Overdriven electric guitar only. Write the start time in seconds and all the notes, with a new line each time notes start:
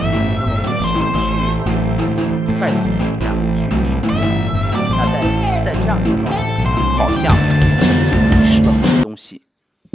Already playing: A2 E3
0.13 A2 E3
0.64 A2 F#3
0.95 A2 E3
1.14 A2 E3
1.66 A2 F#3
1.99 A2 E3
2.18 A2 E3
2.67 A2 F#3
3.00 A2 E3
3.21 A2 E3
3.71 A2 F#3
4.03 A2 E3
4.22 A2 E3
4.72 A2 F#3
5.03 A2 E3
5.22 A2 E3
5.74 A2 F#3
6.05 A2 E3
6.26 A2 E3
6.77 A2 F#3
7.08 A2 E3
7.29 D3 A3
7.78 D3 B3
8.11 D3 A3
8.30 D3 A3
8.82 D3 B3